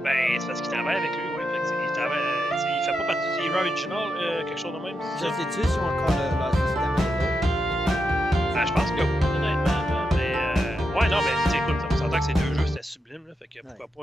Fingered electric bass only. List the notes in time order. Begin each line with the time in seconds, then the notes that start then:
5.64 F1
6.53 C2
6.76 C2
7.42 A#1
8.32 F2
8.54 A1
8.99 D2
10.11 A1
10.33 A1
11.01 G1
11.91 D2
12.13 D2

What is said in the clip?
Ben, c'est parce qu'il travaille avec lui, oui. Il, travaille, euh, il fait pas partie du Hero Original, euh, quelque chose de même. Je sais-tu s'ils ont encore le- leur système à eux autres. Là? Euh, je pense que oui, honnêtement, là, mais euh, ouais, non, ben, tu écoute, on s'entend que ces deux jeux c'était sublime, là, fait que pourquoi pas.